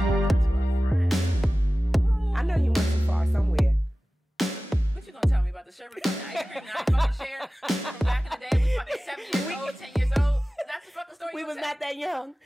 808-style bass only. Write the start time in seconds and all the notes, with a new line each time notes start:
0.09 G1
0.30 C2
0.91 F2
1.32 G1
1.74 A#1
2.56 D2
2.76 D2
3.38 A#1